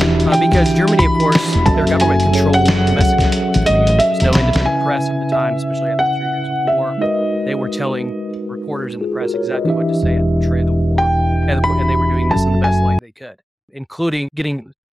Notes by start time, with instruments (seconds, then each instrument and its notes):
Already playing: fingered electric bass E1, tine electric piano E3 D4 E4 F#4 G4 E5 B5
0.01 finger snap, snare
0.20 closed hi-hat
0.32 grand piano G5, closed hi-hat
0.52 kick, snare, closed hi-hat
0.66 closed hi-hat
0.88 closed hi-hat
0.99 grand piano B5, kick, closed hi-hat
1.20 closed hi-hat
1.32 finger snap, snare, closed hi-hat
1.53 fingered electric bass E1, closed hi-hat
1.65 fingered electric bass F#1, tine electric piano F#3 C#4 F#4 A4 D#5, grand piano A5, kick, closed hi-hat
1.74 tine electric piano E5
1.87 closed hi-hat
2.00 grand piano G#5, closed hi-hat
2.20 closed hi-hat
2.32 tine electric piano F#3 C#4 G#4 A4 C#5, closed hi-hat
2.53 grand piano F#5, closed hi-hat
2.66 finger snap, snare, closed hi-hat
2.87 closed hi-hat
2.99 kick, closed hi-hat
3.18 kick, snare, closed hi-hat
3.32 closed hi-hat
3.54 fingered electric bass A1, closed hi-hat
3.66 fingered electric bass G#1, grand piano D#5, closed hi-hat
3.87 fingered electric bass A1, closed hi-hat
3.99 grand piano E5, tine electric piano E5, closed hi-hat
4.20 fingered electric bass E1, closed hi-hat
4.33 fingered electric bass B1, tine electric piano B5, snare, closed hi-hat
4.53 fingered electric bass C2, snare, closed hi-hat
4.63 tine electric piano C#3 C#4 E4, grand piano G#5
4.68 tine electric piano B4 E5
5.32 grand piano E5
5.99 grand piano F#5
6.67 grand piano E5
6.97 tine electric piano G#3 D#4 F#4
7.01 tine electric piano A#4 B4, grand piano D#5
9.01 tine electric piano F4 G#4
9.21 tine electric piano F#4 A#4
9.34 tine electric piano A#4 C#5
9.54 tine electric piano B4 D#5
9.64 tine electric piano E3 D4 E4 G4
9.70 tine electric piano E5
10.02 fingered electric bass E1
10.98 grand piano G5
11.64 tine electric piano E3 D4 F#4, grand piano B5
11.68 tine electric piano G4 E5
12.30 tine electric piano F#3 C#4 F#4, grand piano A5
12.34 fingered electric bass F#1, tine electric piano A4 E5
12.64 grand piano G#5